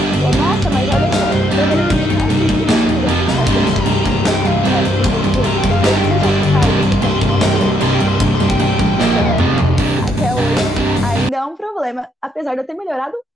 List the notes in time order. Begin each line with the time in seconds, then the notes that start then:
Already playing: G1 G2 D3 G3
0.13 G1 G2 D3, crash
0.33 C1 C2 G2 C3, kick, crash
0.52 C2 G2, crash
0.62 kick
0.72 C1 C2 G2, crash
0.92 C1 C2 G2 F5, kick, crash
1.12 C1 C2 G2, snare, crash
1.31 C1 C2 G2 C5, crash
1.51 C1 C2 G2 C3 G4, crash
1.70 C1 C2 G2 F4, crash
1.90 C1 C2 G2 D#4, kick, crash
2.09 C1 C2 G2, crash
2.20 kick
2.29 C1 C2 G2, crash
2.48 C1 C2 G2, kick, crash
2.68 A#1 A#2 F3 A#3, snare, crash
2.88 D#1 A#2 F3, crash
3.06 F1 F2 C3 F3, crash
3.26 B1 F2 C3 C6, snare
3.44 C1 C2 G2 C3 C4 G4 D5, kick, crash
3.65 C2 G2, snare, crash
3.76 kick
3.84 C1 C2 G2 A#5, crash
4.05 C1 C2 G2 A#5, kick, crash
4.24 C1 C2 G2 G5, snare, crash
4.45 C1 C2 G2 F5, crash
4.63 C1 C2 G2 C3 C5, crash
4.84 C1 C2 G2, crash
5.03 C1 C2 G2 C3, kick, crash
5.22 C1 C2 G2, crash
5.34 kick
5.43 C1 C2 G2 A#5, crash
5.58 G5
5.62 F#1 C2 G2, kick, crash
5.71 F5
5.82 G1 G2 D3 G3 D4 A#5, snare, crash
5.97 G5
6.02 G1 G2 D3, crash
6.11 F5
6.21 G1 G2 D3 G3 D4 D5, crash
6.41 G1 G2 D3, crash
6.61 C1 C2 G2 C3 C4 D5, kick, crash
6.82 C2 G2, crash
6.92 kick
7.02 C1 C2 G2 C6, crash
7.21 C1 C2 G2, kick, crash
7.29 C6
7.40 C1 C2 G2 G5, snare, crash
7.56 C6
7.60 C1 C2 G2, crash
7.79 C1 C2 G2 C3 C6, crash
7.94 G5
8.00 C1 C2 G2, crash
8.08 C6
8.20 C1 C2 G2 C3, kick, crash
8.35 C6
8.40 C1 C2 G2, crash
8.49 G5, kick
8.59 C1 C2 G2 G5, crash
8.79 A1 C2 G2, kick, crash
8.98 A#1 A#2 F3 A#3 F4 C5, snare
9.19 D#1 A#2 F3, high tom
9.38 F1 F2 C3 F3 C4 G4, mid tom
9.58 F1 F2 C3, floor tom
9.77 C1 C2 G2 C3, kick, open hi-hat
9.97 C1 C2 G2
10.08 kick
10.17 C1 C2 G2, open hi-hat
10.37 C1 C2 G2 C3
10.57 C1 C2 G2, snare, open hi-hat
10.76 C2 G2 C3, kick
10.96 G1 C2 G2, open hi-hat
11.15 C1 C2 G2 C3